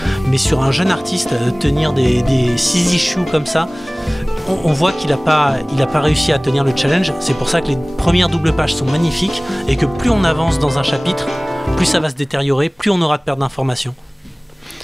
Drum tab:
CC |------------------------------|------------------------------|------------------------------|------------------------------|
HH |x--x--x--x--x--x--x--x--x--x--|x--x--x--x--x--x--x--x--x--x--|x--x--x--x--x--x--x--x--x--x--|x--x--x--x--x--x--x--x--x--x--|
SD |------------o-----o-----------|---------o--o-----o-----------|------o--o--o--o--o--o--------|------------o-----o-----------|
T2 |------------------------------|------------------------------|------------------------------|------------------------------|
FT |------------------------------|------------------------------|------------------------------|------------------------------|
BD |o-----o-----------------o-----|o-----------------------------|o-----------------------------|o-----------------------------|

CC |------------------------------|x-----------------------------|
HH |x--x--x--x--x--x--x--x--------|---x--x--x--x--x--x--x--x--x--|
SD |---o-----o--o-----o-----o-----|------------o-----o-----------|
T2 |--------------------------o---|------------------------------|
FT |----------------------------o-|------------------------------|
BD |o-----o-----------------o-----|o-----o-----------------o-----|